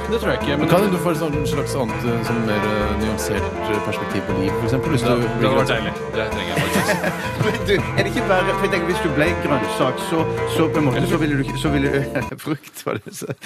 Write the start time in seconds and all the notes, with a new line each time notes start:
Already playing: D2 G3 A3 A4 C5
0.04 cowbell, high conga, maracas
0.21 E3 A3 A4 C5, high conga, maracas
0.40 F2 F3, cowbell, high conga, low timbale, low agogo, claves, maracas
0.58 D3 E3 D4 F5, cowbell, high conga, maracas
0.78 cowbell, high conga, low agogo, claves, maracas
0.96 A3 A4 C5, low agogo, maracas
1.14 E3, cowbell, high conga, low timbale, maracas
1.32 A#1 A#3 A#4 C5, cowbell, high conga, low conga, low agogo, claves, maracas
1.51 C3, cowbell, high conga, low conga, low agogo, maracas
1.69 A#3 A#4 C5, high conga, maracas
1.88 F1 D3 E3, cowbell, high conga, low timbale, low agogo, claves, maracas
2.06 F3 F4 F5, cowbell, high conga, low agogo, maracas
2.25 E3 A3 A4 F5, cowbell, high conga, low agogo, maracas
2.44 G3, high conga, maracas
2.62 A3 A4 C5, cowbell, high conga, low timbale, low agogo, claves, maracas
2.80 D2 F3 A3 A4 C5, high conga, low agogo, maracas
2.99 A3, cowbell, high conga, maracas
3.17 E3 F3 A3 A4 C5, high conga, maracas
3.36 F2 G3, cowbell, high conga, low timbale, low agogo, claves, maracas
3.54 D3 F3 A3 F4 F5, cowbell, high conga, maracas
3.73 cowbell, high conga, low agogo, claves, maracas
3.92 G3 A3 A4 C5, high conga, low agogo, maracas
4.10 E3, cowbell, high conga, low timbale, maracas
4.29 A#1 F3 A#3 A#4 C5, cowbell, high conga, low conga, low agogo, claves, maracas
4.47 C3, cowbell, high conga, low conga, low agogo, maracas
4.65 G1 A#3 A#4 C5, high conga, high timbale, maracas
4.84 F1 D3 E3, cowbell, high conga, low timbale, low agogo, claves, maracas
5.02 F3 F4 F5, cowbell, high conga, low timbale, low agogo, maracas
5.20 E3 A3 A4 F5, cowbell, high conga, low agogo, maracas
5.24 F3
5.39 high conga, maracas
5.58 A3 A4 C5, cowbell, high conga, low timbale, low agogo, claves, maracas
5.71 A3
5.76 D2 F3 G3 A3 A4 C5, high conga, low agogo, maracas
5.95 cowbell, high conga, maracas
6.13 E3 A3 A4 C5, high conga, maracas
6.31 F2 F3, cowbell, high conga, low timbale, low agogo, claves, maracas
6.50 D3 E3 D4 F5, cowbell, high conga, maracas
6.68 cowbell, high conga, low agogo, claves, maracas
6.86 A3 A4 C5, high conga, low agogo, maracas
7.05 E3, cowbell, high conga, low timbale, maracas
7.23 A#1 A#3 A#4 C5, cowbell, high conga, low conga, low agogo, claves, maracas
7.42 C3, cowbell, high conga, low agogo, maracas
7.60 G1 A#3 A#4 C5, high conga, maracas
7.78 F1 D3 E3, cowbell, high conga, low timbale, low agogo, claves, maracas
7.96 F3 F4 F5, cowbell, high conga, low agogo, maracas
8.15 E3 F3 A3 A4 F5, cowbell, high conga, low agogo, maracas
8.35 G3, maracas
8.52 A3 A4 C5, cowbell, high conga, low timbale, low agogo, claves, maracas
8.70 D2 F3 A3 A4 C5, high conga, low agogo, maracas
8.90 A3, cowbell, high conga, maracas
9.08 E3 F3 A3 A4 C5, high conga, maracas
9.26 F2, cowbell, high conga, low timbale, low agogo, claves, maracas
9.44 D3 F3 A3 F4 F5, cowbell, high conga, maracas
9.63 cowbell, high conga, high timbale, low agogo, claves, maracas
9.81 G3 A3 A4 C5, high conga, high timbale, low agogo, maracas
9.99 E3, cowbell, high conga, high timbale, maracas
10.18 A#1 F3 A#3 A#4 C5, cowbell, high conga, low conga, low agogo, claves, maracas
10.36 C3, cowbell, high conga, low conga, low agogo, maracas
10.56 A#3 A#4 C5, high bongo, high conga, low timbale, maracas
10.74 F1 D3, cowbell, low bongo, high conga, low agogo, claves, maracas
10.93 F3 F4 F5, cowbell, low bongo, high conga, low timbale, low agogo, maracas
11.10 G3 A3 E4, cowbell, high conga, low agogo, maracas
11.30 high conga, maracas
11.47 cowbell, high conga, low timbale, low agogo, claves, maracas
11.66 D2 F4 A4 C5 F5, high conga, low agogo, maracas
11.84 F3 C4 D4 E4 F4 A4 D5, cowbell, high conga, maracas
12.03 high conga, maracas
12.21 F2, cowbell, high conga, low timbale, low agogo, claves, maracas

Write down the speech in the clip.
Det tror jeg ikke. Men Kan du, hende du får et slags annet, eh, sånn mer eh, nyansert eh, perspektiv på livet, f.eks. Det, det hadde vært grønnsak. deilig. Det trenger jeg faktisk. Men du, er det ikke verre For jeg tenker, Hvis du ble grønnsak, så, så på en måte Eller så ville du ikke så ville, Frukt, var det så,